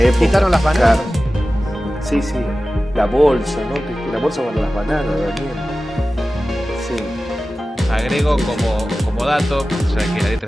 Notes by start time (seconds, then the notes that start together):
0.05 A#1 A#3 F4 A#4 C5 C#5 G#5
0.14 closed hi-hat
0.25 G4
0.34 A#1 A#3 F4 C5 C#5 A#5, kick, closed hi-hat
0.54 A#1 A#3 F4 A#4 C5 C#5 G#5, snare, closed hi-hat
0.74 G#4, closed hi-hat
0.85 A#1 A#3 F4 C5 C#5 A#5, snare
0.94 A#4, closed hi-hat
1.05 high tom
1.14 C5, kick, closed hi-hat, mid tom
1.25 mid tom
1.33 G#1 G#3 D#4 G4 A#4 C5 G5, impact
1.65 G#3 D#4 G4 A#4 C5 G5
1.75 C5
1.85 G#3 G4 A#4 C5
1.95 G#3 D#4 A#4 C5 G#5
2.06 D#5
2.14 G#3 D#4 G4 A#4 C5 G5, finger snap
2.35 D#5
2.45 G#3 D#4 G4 A#4 C5 G#5
2.66 D#5
2.74 F1 F3 D#4 G4 G#4
2.95 F3 D#4 F4 G4 G#4 C5 D#5 G5
3.26 F3 D#4 F4 G4 G#4 C5 D#5 G5
3.46 F3 D#4 G4 G#4
3.56 F3 F4 G#4 D#5 G#5
3.75 F3 D#4 F4 G4 G#4 C5 D#5 G5, finger snap
3.96 A#4
4.06 F3 D#4 F4 G4 G#4 D#5 G#5
4.16 C5
4.35 F3 D#4 G4 G#4 A#4
4.56 D#1 D#3 D#4 F4 G#4 C#5 G#5
4.87 D#3 D#4 F4 G#4 C#5 G#5
4.97 C#5
5.07 D#3 D#4 G#4 C#5
5.17 D#3 D#4 F4 C#5 A#5
5.28 F5
5.36 D#3 D#4 F4 G#4 C#5 G#5, finger snap
5.57 F5
5.67 D#3 D#4 F4 G#4 C#5 A#5
5.88 F5
5.97 A#1 A#3 F4 G#4 C#5
6.17 A#3 F4 G#4 C5 C#5 D#5 G#5
6.48 A#3 F4 G#4 C5 C#5 G#5
6.68 A#3 F4 G#4 A#4 C#5
6.78 A#3 F4 C5 C#5 A#5
6.97 A#3 F4 G#4 C5 C#5 G#5, finger snap
7.18 C5
7.28 A#3 F4 G#4 C5 C#5 A#5
7.38 D#5
7.49 A#3 F4 G#4 C5
7.58 A#3 F4 G#4 F5 G5
7.78 G#3 D#4 G4 A#4 C5 G5, kick, snare, closed hi-hat, riser
7.99 closed hi-hat
8.09 G#3 D#4 G4 A#4 C5 G5, snare
8.19 kick, closed hi-hat
8.29 G#3 G4 A#4 C5
8.39 G#3 D#4 A#4 C5 G#5, snare, closed hi-hat
8.58 G#3 D#4 G4 A#4 C5 G5, kick, snare, closed hi-hat
8.79 closed hi-hat
8.89 G#3 D#4 G4 A#4 C5 G#5, snare
9.00 kick, closed hi-hat
9.19 F3 D#4 G4 G#4, closed hi-hat
9.39 F3 D#4 F4 G4 G#4 D#5 G5, kick, snare, closed hi-hat
9.60 closed hi-hat
9.70 F3 D#4 F4 G4 G#4 D#5 G5, snare
9.80 kick, closed hi-hat
9.90 F3 D#4 G4 G#4
10.00 F3 F4 G#4 D#5 G#5, snare, closed hi-hat
10.19 F3 D#4 F4 G4 G#4 D#5 G5, kick, snare, closed hi-hat